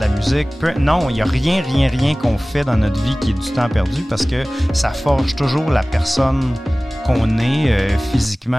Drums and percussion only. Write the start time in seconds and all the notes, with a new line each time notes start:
0.02 finger snap, open hi-hat
0.17 closed hi-hat
0.27 kick, snare
0.51 open hi-hat
0.66 closed hi-hat
0.76 kick
0.91 closed hi-hat
1.01 open hi-hat
1.15 closed hi-hat
1.25 kick, snare
1.40 closed hi-hat
1.50 open hi-hat
1.64 closed hi-hat
1.74 kick
1.89 finger snap, closed hi-hat
1.99 finger snap, open hi-hat
2.13 closed hi-hat
2.23 kick, snare
2.48 open hi-hat
2.63 closed hi-hat
2.73 kick
2.87 closed hi-hat
2.97 open hi-hat
3.12 closed hi-hat
3.22 kick, snare
3.36 closed hi-hat
3.47 finger snap, open hi-hat
3.61 closed hi-hat
3.71 kick
3.85 finger snap, snare, closed hi-hat
3.96 finger snap, open hi-hat
4.10 closed hi-hat
4.20 kick, snare
4.45 open hi-hat
4.59 closed hi-hat
4.69 kick
4.84 closed hi-hat
4.94 open hi-hat
5.09 closed hi-hat
5.18 kick, snare
5.33 closed hi-hat
5.43 open hi-hat
5.58 closed hi-hat
5.68 kick
5.82 finger snap, closed hi-hat
5.92 finger snap, open hi-hat
6.07 closed hi-hat
6.17 kick, snare
6.42 open hi-hat
6.56 closed hi-hat
6.66 kick
6.81 closed hi-hat
6.91 open hi-hat
7.05 closed hi-hat
7.15 kick, snare
7.30 closed hi-hat
7.40 finger snap, open hi-hat
7.54 closed hi-hat
7.64 kick
7.79 finger snap, snare, closed hi-hat
7.89 finger snap, open hi-hat
8.03 closed hi-hat
8.13 kick, snare